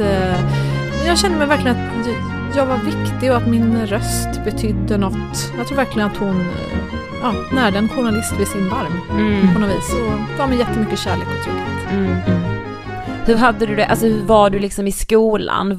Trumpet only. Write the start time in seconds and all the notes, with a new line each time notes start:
Already playing: G#4
0.13 F#4
0.33 G#4
0.52 A#4
0.71 C5
0.91 C#5
1.10 G#4
1.30 A#4
1.50 G#4
1.70 F#4
1.90 A#4
2.10 C5
2.30 A#4
2.49 A#4
2.69 G#4
2.89 A#4
3.10 G#4
3.30 D#4
3.61 F4
3.71 F#4
3.91 F4
5.13 G#4
5.32 A#4
5.53 C5
5.73 C#5
5.93 G#4
6.14 A#4
6.33 C5
6.53 C#5
6.72 A#4
6.92 C5
7.12 C#5
7.32 D#5
7.51 C5
7.72 C#5
7.91 D#5
8.11 F5
8.30 C5
8.49 C#5
8.69 B4
8.89 A#4
9.09 B4
9.29 G#4
9.49 A#4
9.69 B4
9.89 C#5
10.08 G#4
10.28 A#4
10.48 G#4
10.67 F#4
10.86 G#4
11.06 A#4
11.26 A#4
11.46 G#4
11.66 A#4
11.86 F#4
12.06 F4
12.25 D#4
12.46 A#4
12.65 G#4
12.85 F#4
13.06 F4
13.26 D#4
13.47 C#4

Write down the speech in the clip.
Eh, Men jag kände mig verkligen att jag var viktig och att min röst betydde något. Jag tror verkligen att hon eh, ja, närde en journalist vid sin barm Mm. på något vis och gav mig jättemycket kärlek och trygghet. Mm. Hur hade du det, alltså hur var du liksom i skolan?